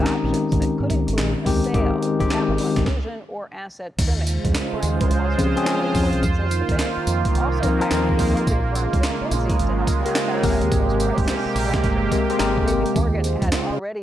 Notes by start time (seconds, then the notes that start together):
Already playing: D#3 G#3 C4 C#4 G4
0.03 D#4, muted fingered electric bass stroke, snare, clap, closed hi-hat
0.24 A#1
0.34 closed hi-hat
0.52 G#1, kick, closed hi-hat
0.62 closed hi-hat
0.80 G#2
0.90 kick, closed hi-hat
1.08 G#1, closed hi-hat
1.18 A#1, snare, clap, closed hi-hat
1.45 D#2 D#3 G#3 C4 G4, kick, open hi-hat
1.64 closed hi-hat
1.74 G#1 D#3 G#3 C4 G4, kick, closed hi-hat
2.03 closed hi-hat
2.19 G1 D#3 G#3 C4 G4, kick, closed hi-hat
2.30 muted fingered electric bass stroke, snare, clap, closed hi-hat
2.48 G#1
2.58 open hi-hat
2.76 G#1, kick, snare, closed hi-hat
2.86 kick, snare
3.98 D#2 C#3 G#3 F4 C5, kick, closed hi-hat, crash, tambourine
4.27 closed hi-hat, tambourine
4.45 F2, kick, closed hi-hat
4.54 snare, clap, closed hi-hat, tambourine
4.73 muted fingered electric bass stroke
4.83 D#2, closed hi-hat, tambourine
5.01 kick, closed hi-hat
5.11 C#2, closed hi-hat
5.38 F3 C4 C#4 G#4, kick, closed hi-hat, tambourine
5.56 F3 C4 C#4 G#4, closed hi-hat
5.66 F3 C4 C#4 G#4, snare, clap, closed hi-hat, tambourine
5.95 F2, kick, open hi-hat, tambourine
6.13 C2, closed hi-hat
6.23 F2 D#3 A#3, kick, closed hi-hat, tambourine
6.51 closed hi-hat, tambourine
6.69 D#2, kick, closed hi-hat
6.79 snare, clap, closed hi-hat, tambourine
6.97 muted fingered electric bass stroke
7.07 F2, closed hi-hat, tambourine
7.25 kick, closed hi-hat
7.35 C2, closed hi-hat
7.63 F3 C4 D#4 A#4, kick, closed hi-hat, tambourine
7.80 F3 C4 D#4 A#4, closed hi-hat
7.91 D#2, snare, clap, closed hi-hat, tambourine
8.09 G#4 C5, kick
8.19 D#2 C5 D#5, kick, open hi-hat, tambourine
8.37 F5, closed hi-hat
8.47 A#1 C#3 G#3, kick, closed hi-hat, tambourine
8.75 closed hi-hat, tambourine
8.93 C#2, kick, closed hi-hat
9.03 snare, clap, closed hi-hat, tambourine
9.21 muted fingered electric bass stroke
9.31 A#1, closed hi-hat, tambourine
9.50 kick, closed hi-hat
9.59 G#1, closed hi-hat
9.87 kick, closed hi-hat, tambourine
10.05 G4 A#4, closed hi-hat
10.15 C5 D#5, snare, clap, closed hi-hat, tambourine
10.34 A#4 C#5
10.43 G#1 C3 G#3 A#3 C4 G4 A#4, kick, open hi-hat, tambourine
10.61 D#2, closed hi-hat
10.72 G#1, kick, closed hi-hat, tambourine
11.00 closed hi-hat, tambourine
11.18 G1, kick, closed hi-hat
11.27 snare, clap, closed hi-hat, tambourine
11.46 muted fingered electric bass stroke
11.56 A#1, open hi-hat, tambourine
11.74 kick, snare, closed hi-hat
11.84 G1, kick, closed hi-hat
12.11 G#3 C4 G4 A#4, kick, closed hi-hat, tambourine
12.29 G#3 C4 G4 C5, closed hi-hat
12.39 G#1 G#3 A#3 G4 A#4, snare, clap, closed hi-hat, tambourine
12.46 C4
12.58 kick
12.67 G#1, closed hi-hat, tambourine
12.86 closed hi-hat
12.96 D#2 C#3 F4 C5, kick, closed hi-hat, tambourine
13.24 closed hi-hat, tambourine
13.42 F2, kick, closed hi-hat
13.52 snare, clap, closed hi-hat, tambourine
13.70 muted fingered electric bass stroke